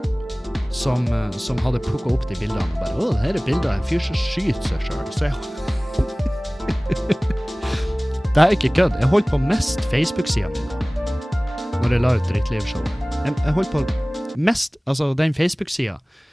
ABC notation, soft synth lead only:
X:1
M:4/4
L:1/16
Q:"Swing 16ths" 1/4=117
K:F
V:1 name="Soft synth lead"
A2 z3 c2 z d2 z A4 z | c2 z3 e2 z f2 z c4 z | c2 z3 e2 z f2 z c4 z | d2 z3 c2 z A2 z A4 z |
c2 z3 f2 z f2 z c4 z | B2 z3 d2 z f2 z B4 z | c2 z3 f2 z f2 z c4 z |]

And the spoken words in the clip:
som, eh, som hadde plukka opp de bildene og bare 'Å, det her er bilder av en fyr som skyter seg sjøl'. Så jeg Det er ikke kødd. Jeg holdt på mest Facebook-sida mi da, når jeg la ut Drittlivshowet. Jeg, jeg holdt på mest, altså Den Facebook-sida